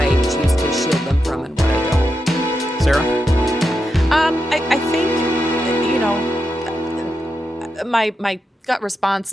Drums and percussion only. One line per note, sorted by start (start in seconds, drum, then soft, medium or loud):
0.11 kick medium
0.24 closed hi-hat medium
0.44 kick medium
0.58 closed hi-hat medium
0.78 closed hi-hat medium
0.92 snare loud
0.92 closed hi-hat medium
1.11 kick medium
1.25 closed hi-hat medium
1.59 kick loud
1.59 closed hi-hat loud
1.92 kick loud
1.92 closed hi-hat medium
2.26 snare loud
2.26 closed hi-hat medium
2.60 closed hi-hat medium
2.80 kick medium
2.93 closed hi-hat medium
3.27 kick medium
3.27 closed hi-hat medium
3.47 closed hi-hat medium
3.61 snare loud
3.61 closed hi-hat medium
3.94 kick loud
3.94 snare medium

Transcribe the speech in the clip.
I choose to shield them from and what I don't. Sarah? Um, I, I think, you know, my, my gut response